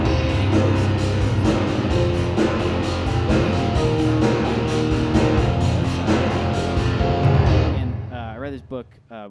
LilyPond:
<<
  \new Staff \with { instrumentName = "Grand piano" } { \time 4/4 \key c \dorian \tempo 4 = 130 << { r1 | r2 r8 g''8 f''4 | r1 | r1 |
r1 | } \\ { <ees' g' c''>4 <ees' g' c''>8 <ees' g' c''>8 <ees' g' c''>4 <ees' g' ees''>4 | <f' a' c''>4 <f' a' d''>8 <f' a' ees''>8 <f' a' c''>4 <f' a' c''>4 | <g' bes' ees''>4 <g' bes' ees''>8 <g' bes' ees''>8 <g' bes' ees''>4 <g' bes' ees''>8 <a' c'' f''>8~ | <a' c'' f''>8 r8 <a' c'' f''>8 <a' c'' f''>8 <a' c'' f''>4 <a' c'' f''>4 |
<g' c'' ees''>8 r2. r8 | } >> }
  \new Staff \with { instrumentName = "Overdriven electric guitar" } { \clef bass \time 4/4 \key c \dorian c,8 g,8 c8 g8 g,8 c8 ees'8 g8 | f,8 f8 a8 c'8 f8 a8 f'8 c'8 | ees,8 ees8 g8 bes8 ees8 g8 ees'8 f,8 | f,8 f8 a8 c'8 f8 a8 f'8 c'8 |
<c, g, c g ees'>8 r2. r8 | }
  \new Staff \with { instrumentName = "Distorted electric guitar" } { \clef bass \time 4/4 \key c \dorian <c, g, c>4. <c, g, c>4. <c, g, c>4 | <f, c f>4. <f, c f>4. <f, c f>4 | <ees, bes, ees>4. <ees, bes, ees>4. <ees, bes, ees>8 <f, c f>8~ | <f, c f>4 <f, c f>4. <f, c f>4 r8 |
<c, g, c>8 r2. r8 | }
  \new Staff \with { instrumentName = "Fingered electric bass" } { \clef bass \time 4/4 \key c \dorian c,,8 c,,8 c,,8 c,,8 c,,4 c,,8 e,,8 | f,,8 f,,8 f,,8 f,,8 f,,8 f,8 f,8 f,,8 | ees,,8 ees,,8 ees,,8 ees,,8 ees,,4 e,,8 f,,8 | f,,8 f,,8 f,,8 f,,8 f,,8 f,8 f,8 f,,8 |
c,,8 r2. r8 | }
  \new DrumStaff \with { instrumentName = "Drums" } \drummode { \time 4/4 <cymc bd>8 hh8 <hh sn>8 hh8 hh16 sn16 <hh bd>8 <hh bd sn>8 hh8 | <hh bd>8 hh8 <hh sn>8 hh8 hh8 <hh bd>8 <hh bd sn>8 hh8 | <hh bd>8 hh8 <hh sn>8 hh8 hh8 <hh bd>8 <hh bd sn>8 <hh bd>8 | hh8 hh8 <hh sn>8 hh8 hh8 <hh bd>8 <bd tommh>8 toml16 tomfh16 |
<cymc bd>4 r4 r4 r4 | }
>>